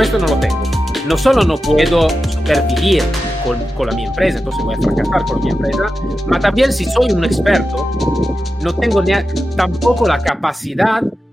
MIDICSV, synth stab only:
0, 0, Header, 1, 2, 480
1, 0, Start_track
1, 0, Tempo, 454545
1, 1490, Time_signature, 4, 2, 24, 8
1, 10867, End_track
2, 0, Start_track
2, 0, Title_t, "Synth stab"
2, 0, Program_c, 0, 62
2, 290, Note_on_c, 0, 60, 83
2, 290, Note_on_c, 0, 64, 80
2, 290, Note_on_c, 0, 67, 77
2, 290, Note_on_c, 0, 76, 92
2, 291, Note_on_c, 0, 70, 76
2, 437, Note_off_c, 0, 60, 0
2, 437, Note_off_c, 0, 64, 0
2, 437, Note_off_c, 0, 67, 0
2, 437, Note_off_c, 0, 70, 0
2, 437, Note_off_c, 0, 76, 0
2, 1884, Note_on_c, 0, 62, 76
2, 1884, Note_on_c, 0, 65, 68
2, 1884, Note_on_c, 0, 69, 67
2, 1884, Note_on_c, 0, 72, 66
2, 1884, Note_on_c, 0, 77, 83
2, 1964, Note_off_c, 0, 65, 0
2, 1964, Note_off_c, 0, 77, 0
2, 1965, Note_off_c, 0, 62, 0
2, 1965, Note_off_c, 0, 69, 0
2, 1965, Note_off_c, 0, 72, 0
2, 2208, Note_on_c, 0, 62, 93
2, 2208, Note_on_c, 0, 72, 84
2, 2209, Note_on_c, 0, 65, 85
2, 2209, Note_on_c, 0, 69, 82
2, 2209, Note_on_c, 0, 77, 103
2, 2356, Note_off_c, 0, 62, 0
2, 2356, Note_off_c, 0, 65, 0
2, 2356, Note_off_c, 0, 69, 0
2, 2356, Note_off_c, 0, 72, 0
2, 2356, Note_off_c, 0, 77, 0
2, 2687, Note_on_c, 0, 62, 94
2, 2688, Note_on_c, 0, 65, 84
2, 2688, Note_on_c, 0, 69, 84
2, 2688, Note_on_c, 0, 72, 87
2, 2688, Note_on_c, 0, 77, 102
2, 2887, Note_off_c, 0, 62, 0
2, 2887, Note_off_c, 0, 77, 0
2, 2888, Note_off_c, 0, 65, 0
2, 2888, Note_off_c, 0, 69, 0
2, 2888, Note_off_c, 0, 72, 0
2, 3168, Note_on_c, 0, 62, 87
2, 3168, Note_on_c, 0, 65, 74
2, 3168, Note_on_c, 0, 69, 77
2, 3168, Note_on_c, 0, 77, 93
2, 3169, Note_on_c, 0, 72, 77
2, 3316, Note_off_c, 0, 62, 0
2, 3316, Note_off_c, 0, 65, 0
2, 3316, Note_off_c, 0, 69, 0
2, 3316, Note_off_c, 0, 72, 0
2, 3316, Note_off_c, 0, 77, 0
2, 3804, Note_on_c, 0, 58, 87
2, 3804, Note_on_c, 0, 62, 76
2, 3804, Note_on_c, 0, 65, 78
2, 3804, Note_on_c, 0, 67, 77
2, 3805, Note_on_c, 0, 74, 95
2, 3885, Note_off_c, 0, 58, 0
2, 3885, Note_off_c, 0, 62, 0
2, 3885, Note_off_c, 0, 65, 0
2, 3885, Note_off_c, 0, 67, 0
2, 3885, Note_off_c, 0, 74, 0
2, 4128, Note_on_c, 0, 62, 75
2, 4128, Note_on_c, 0, 67, 78
2, 4128, Note_on_c, 0, 74, 93
2, 4129, Note_on_c, 0, 58, 83
2, 4129, Note_on_c, 0, 65, 73
2, 4276, Note_off_c, 0, 58, 0
2, 4276, Note_off_c, 0, 62, 0
2, 4276, Note_off_c, 0, 65, 0
2, 4276, Note_off_c, 0, 67, 0
2, 4276, Note_off_c, 0, 74, 0
2, 5724, Note_on_c, 0, 58, 74
2, 5724, Note_on_c, 0, 62, 64
2, 5724, Note_on_c, 0, 65, 63
2, 5724, Note_on_c, 0, 67, 67
2, 5724, Note_on_c, 0, 74, 81
2, 5805, Note_off_c, 0, 58, 0
2, 5805, Note_off_c, 0, 62, 0
2, 5805, Note_off_c, 0, 65, 0
2, 5805, Note_off_c, 0, 67, 0
2, 5805, Note_off_c, 0, 74, 0
2, 6049, Note_on_c, 0, 58, 89
2, 6049, Note_on_c, 0, 62, 81
2, 6049, Note_on_c, 0, 65, 78
2, 6049, Note_on_c, 0, 67, 78
2, 6049, Note_on_c, 0, 74, 96
2, 6196, Note_off_c, 0, 58, 0
2, 6196, Note_off_c, 0, 62, 0
2, 6196, Note_off_c, 0, 65, 0
2, 6196, Note_off_c, 0, 67, 0
2, 6196, Note_off_c, 0, 74, 0
2, 7644, Note_on_c, 0, 58, 81
2, 7644, Note_on_c, 0, 60, 75
2, 7644, Note_on_c, 0, 64, 80
2, 7644, Note_on_c, 0, 67, 82
2, 7644, Note_on_c, 0, 72, 94
2, 7725, Note_off_c, 0, 58, 0
2, 7725, Note_off_c, 0, 60, 0
2, 7725, Note_off_c, 0, 64, 0
2, 7725, Note_off_c, 0, 67, 0
2, 7725, Note_off_c, 0, 72, 0
2, 7968, Note_on_c, 0, 67, 78
2, 7969, Note_on_c, 0, 58, 82
2, 7969, Note_on_c, 0, 60, 76
2, 7969, Note_on_c, 0, 64, 74
2, 7969, Note_on_c, 0, 72, 91
2, 8116, Note_off_c, 0, 58, 0
2, 8116, Note_off_c, 0, 60, 0
2, 8116, Note_off_c, 0, 64, 0
2, 8116, Note_off_c, 0, 67, 0
2, 8116, Note_off_c, 0, 72, 0
2, 9565, Note_on_c, 0, 60, 74
2, 9565, Note_on_c, 0, 62, 67
2, 9565, Note_on_c, 0, 65, 67
2, 9565, Note_on_c, 0, 69, 65
2, 9565, Note_on_c, 0, 74, 79
2, 9645, Note_off_c, 0, 60, 0
2, 9645, Note_off_c, 0, 62, 0
2, 9645, Note_off_c, 0, 65, 0
2, 9645, Note_off_c, 0, 69, 0
2, 9645, Note_off_c, 0, 74, 0
2, 9889, Note_on_c, 0, 60, 83
2, 9890, Note_on_c, 0, 62, 83
2, 9890, Note_on_c, 0, 65, 80
2, 9890, Note_on_c, 0, 69, 83
2, 9890, Note_on_c, 0, 74, 97
2, 10036, Note_off_c, 0, 60, 0
2, 10036, Note_off_c, 0, 65, 0
2, 10037, Note_off_c, 0, 62, 0
2, 10037, Note_off_c, 0, 69, 0
2, 10037, Note_off_c, 0, 74, 0
2, 10370, Note_on_c, 0, 60, 91
2, 10370, Note_on_c, 0, 62, 83
2, 10370, Note_on_c, 0, 65, 83
2, 10370, Note_on_c, 0, 69, 83
2, 10370, Note_on_c, 0, 74, 98
2, 10568, Note_off_c, 0, 62, 0
2, 10568, Note_off_c, 0, 65, 0
2, 10568, Note_off_c, 0, 69, 0
2, 10568, Note_off_c, 0, 74, 0
2, 10569, Note_off_c, 0, 60, 0
2, 10867, End_track
0, 0, End_of_file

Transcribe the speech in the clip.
esto no lo tengo. No solo no puedo supervivir con, con la mi empresa, entonces voy a fracasar con la mi empresa, ma también si soy un experto, no tengo ni, tampoco la capacidad